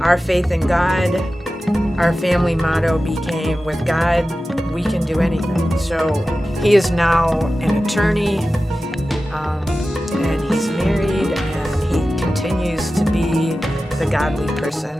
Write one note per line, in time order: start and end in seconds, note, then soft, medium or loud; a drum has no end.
0.05 0.29 A#1 medium
0.05 cross-stick medium
0.33 0.57 C#2 medium
0.62 0.99 C#2 loud
0.62 1.02 G#3 loud
0.62 1.02 B3 medium
0.62 1.02 D#4 medium
0.62 1.02 F4 loud
0.62 kick loud
0.62 shaker medium
0.89 0.99 B4 medium
0.89 shaker soft
1.05 1.22 G#3 medium
1.05 1.23 B3 medium
1.05 1.23 D#4 medium
1.05 1.23 F4 medium
1.05 1.13 C#5 medium
1.05 shaker medium
1.18 1.27 C#5 medium
1.18 kick medium
1.18 shaker medium
1.46 1.66 G#3 medium
1.46 1.66 B3 medium
1.46 1.66 D#4 medium
1.46 1.66 F4 medium
1.46 1.55 A#4 medium
1.46 cross-stick medium
1.46 shaker medium
1.62 1.69 G#4 medium
1.62 shaker medium
1.74 2.12 F#1 loud
1.74 2.01 G#3 medium
1.74 2.01 A#3 medium
1.74 2.01 C#4 medium
1.74 2.01 F4 loud
1.74 1.84 A#4 medium
1.74 kick loud
1.74 cross-stick medium
1.74 shaker medium
2.02 2.22 G#3 medium
2.02 2.22 A#3 medium
2.02 2.22 C#4 medium
2.02 2.22 F4 medium
2.02 2.12 G#4 medium
2.02 shaker medium
2.19 shaker medium
2.31 2.55 G#1 medium
2.31 2.47 F#4 medium
2.31 kick loud
2.31 cross-stick medium
2.31 shaker medium
2.59 2.84 F#1 medium
2.59 cross-stick medium
2.59 shaker medium
2.75 shaker medium
2.88 3.25 B1 loud
2.88 3.28 F#3 loud
2.88 3.28 B3 medium
2.88 3.28 C#4 medium
2.88 3.28 D#4 loud
2.88 kick loud
2.88 shaker medium
3.16 3.25 A#4 medium
3.16 shaker soft
3.32 3.49 F#3 medium
3.32 3.49 B3 medium
3.32 3.49 C#4 medium
3.32 3.49 D#4 medium
3.32 3.39 B4 medium
3.32 shaker medium
3.44 3.53 B4 medium
3.44 kick medium
3.44 shaker medium
3.73 4.21 D#2 medium
3.73 3.92 F#3 medium
3.73 3.92 A#3 medium
3.73 3.92 C#4 medium
3.73 3.92 F4 medium
3.73 3.82 G#4 medium
3.73 shaker medium
3.88 3.96 F#4 medium
3.88 shaker medium
4.01 kick loud
4.01 cross-stick medium
4.01 shaker medium
4.18 4.24 A#4 medium
4.29 4.49 F#3 medium
4.29 4.49 A#3 medium
4.29 4.49 C#4 medium
4.29 4.49 F4 medium
4.29 4.39 A#4 medium
4.29 shaker medium
4.45 shaker medium
4.58 4.82 A#1 medium
4.58 4.74 C#5 medium
4.58 kick loud
4.58 cross-stick medium
4.58 shaker medium
4.86 5.10 C#2 medium
4.86 cross-stick medium
4.86 shaker medium
5.02 shaker medium
5.14 5.52 C#2 loud
5.14 5.55 G#3 medium
5.14 5.55 B3 medium
5.14 5.55 D#4 medium
5.14 5.55 F4 loud
5.14 kick loud
5.14 shaker medium
5.42 5.52 B4 medium
5.42 shaker soft
5.58 5.75 G#3 medium
5.58 5.75 B3 medium
5.58 5.75 D#4 medium
5.58 5.76 F4 medium
5.58 5.66 C#5 medium
5.58 shaker medium
5.71 5.80 C#5 medium
5.71 kick medium
5.71 shaker medium
5.99 6.18 G#3 medium
5.99 6.19 B3 medium
5.99 6.19 D#4 medium
5.99 6.19 F4 medium
5.99 6.08 A#4 medium
5.99 cross-stick medium
5.99 shaker medium
6.14 6.22 G#4 medium
6.14 shaker medium
6.27 6.65 F#1 loud
6.27 6.54 G#3 medium
6.27 6.54 A#3 medium
6.27 6.54 C#4 medium
6.27 6.54 F4 loud
6.27 6.36 A#4 medium
6.27 kick loud
6.27 cross-stick medium
6.27 shaker medium
6.55 6.75 G#3 medium
6.55 6.75 A#3 medium
6.55 6.75 C#4 medium
6.55 6.75 F4 medium
6.55 6.65 G#4 medium
6.55 shaker medium
6.71 shaker medium
6.84 7.08 G#1 medium
6.84 7.00 F#4 medium
6.84 kick loud
6.84 cross-stick medium
6.84 shaker medium
7.12 7.37 F#1 medium
7.12 cross-stick medium
7.12 shaker medium
7.28 shaker medium
7.41 7.78 B1 loud
7.41 7.81 F#3 loud
7.41 7.81 B3 medium
7.41 7.81 C#4 medium
7.41 7.81 D#4 loud
7.41 kick loud
7.41 shaker medium
7.68 7.78 A#4 medium
7.68 cross-stick medium
7.68 shaker soft
7.84 8.02 F#3 medium
7.84 8.02 B3 medium
7.84 8.02 C#4 medium
7.84 8.02 D#4 medium
7.84 7.92 B4 medium
7.84 shaker medium
7.97 8.06 B4 medium
7.97 kick medium
7.97 shaker medium
8.25 8.63 D#2 loud
8.25 8.45 F#3 medium
8.25 8.45 A#3 medium
8.25 8.45 C#4 medium
8.25 8.45 F4 medium
8.25 8.35 G#4 medium
8.25 shaker medium
8.41 8.49 F#4 medium
8.41 shaker medium
8.54 kick loud
8.54 cross-stick medium
8.54 shaker medium
8.70 8.81 A#1 medium
8.70 8.77 A#4 medium
8.82 9.01 F#3 medium
8.82 9.02 A#3 medium
8.82 9.02 C#4 medium
8.82 9.02 F4 medium
8.82 8.91 A#4 medium
8.82 shaker medium
8.98 9.09 C#2 medium
8.98 shaker medium
9.11 kick loud
9.11 snare medium
9.67 10.04 C#2 loud
9.67 10.07 G#3 loud
9.67 10.07 B3 medium
9.67 10.08 D#4 medium
9.67 10.08 F4 loud
9.67 9.86 F4 loud
9.67 kick loud
9.67 crash loud
9.67 low conga medium
9.67 shaker medium
9.83 10.25 G#4 loud
9.83 shaker medium
9.95 10.04 B4 medium
9.95 cross-stick medium
9.95 shaker medium
10.11 10.28 G#3 medium
10.11 10.28 B3 medium
10.11 10.28 D#4 medium
10.11 10.28 F4 medium
10.11 10.18 C#5 medium
10.11 high conga medium
10.11 shaker medium
10.24 10.55 G#4 loud
10.24 10.33 C#5 medium
10.24 kick loud
10.24 low conga medium
10.24 shaker medium
10.38 high conga medium
10.38 shaker medium
10.52 10.71 G#3 medium
10.52 10.71 B3 medium
10.52 10.71 D#4 medium
10.52 10.72 F4 medium
10.52 10.61 A#4 medium
10.52 10.99 A#4 loud
10.52 cross-stick medium
10.52 open hi-hat medium
10.52 low conga medium
10.52 shaker medium
10.67 10.75 G#4 medium
10.67 shaker medium
10.80 11.18 F#1 loud
10.80 11.21 G#3 loud
10.80 11.21 A#3 medium
10.80 11.21 C#4 medium
10.80 11.21 F4 loud
10.80 10.89 A#4 medium
10.80 kick loud
10.80 cross-stick medium
10.80 shaker medium
10.96 11.12 G#4 loud
10.96 high conga medium
10.96 shaker soft
11.08 11.18 G#4 medium
11.08 11.56 A#4 loud
11.08 shaker medium
11.24 11.41 G#3 medium
11.24 11.41 A#3 medium
11.24 11.42 C#4 medium
11.24 11.42 F4 medium
11.24 high conga medium
11.24 shaker medium
11.37 11.61 G#1 medium
11.37 11.53 F#4 medium
11.37 kick loud
11.37 cross-stick medium
11.37 clap medium
11.37 shaker medium
11.52 11.97 G#4 loud
11.52 high conga medium
11.52 shaker medium
11.65 11.89 F#1 medium
11.65 cross-stick medium
11.65 open hi-hat medium
11.65 low conga medium
11.65 shaker medium
11.81 high conga medium
11.81 shaker medium
11.93 12.31 B1 loud
11.93 12.34 F#3 loud
11.93 12.34 B3 medium
11.93 12.34 C#4 medium
11.93 12.34 D#4 loud
11.93 12.25 F#4 loud
11.93 kick loud
11.93 low conga medium
11.93 shaker medium
12.10 shaker medium
12.21 13.08 D#4 medium
12.21 12.38 A#4 medium
12.21 cross-stick medium
12.21 shaker soft
12.37 12.55 F#3 medium
12.37 12.55 B3 medium
12.37 12.55 C#4 medium
12.37 12.55 D#4 medium
12.37 12.45 B4 medium
12.37 high conga medium
12.37 shaker medium
12.50 12.59 B4 medium
12.50 kick medium
12.50 low conga medium
12.50 shaker medium
12.65 high conga medium
12.65 shaker medium
12.78 13.27 D#2 loud
12.78 12.98 F#3 medium
12.78 12.98 A#3 medium
12.78 12.98 C#4 medium
12.78 12.98 F4 medium
12.78 12.88 G#4 medium
12.78 cross-stick medium
12.78 open hi-hat medium
12.78 low conga medium
12.78 shaker medium
12.94 13.01 F#4 medium
12.94 shaker medium
13.06 13.47 F#3 medium
13.06 13.47 A#3 medium
13.06 13.47 C#4 medium
13.06 13.47 F4 loud
13.06 kick loud
13.06 cross-stick medium
13.06 shaker medium
13.22 13.30 A#4 medium
13.22 high conga medium
13.22 shaker soft
13.34 13.44 A#4 medium
13.34 shaker medium
13.50 13.68 F#3 medium
13.50 13.68 A#3 medium
13.50 13.68 C#4 medium
13.50 13.68 F4 medium
13.50 high conga medium
13.50 shaker medium
13.63 13.87 A#1 medium
13.63 13.79 C#5 medium
13.63 kick loud
13.63 cross-stick medium
13.63 clap medium
13.63 shaker medium
13.79 high conga medium
13.79 shaker medium
13.91 14.16 C#2 medium
13.91 cross-stick medium
13.91 open hi-hat medium
13.91 low conga medium
13.91 shaker medium
14.07 high conga medium
14.07 shaker medium
14.20 14.57 C#2 loud
14.20 14.60 G#3 loud
14.20 14.60 B3 medium
14.20 14.60 D#4 medium
14.20 14.60 F4 loud
14.20 14.39 F4 loud
14.20 kick loud
14.20 low conga medium
14.20 shaker medium
14.36 14.70 G#4 loud
14.36 shaker medium
14.47 14.57 B4 medium
14.47 cross-stick medium
14.47 shaker medium
14.64 14.70 G#3 medium
14.64 14.70 B3 medium
14.64 14.70 D#4 medium
14.64 14.70 F4 medium
14.64 14.70 C#5 medium
14.64 high conga medium
14.64 shaker medium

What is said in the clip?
our faith in God, our family motto became with God we can do anything. So he is now an attorney. Um, and he's married and he continues to be the godly person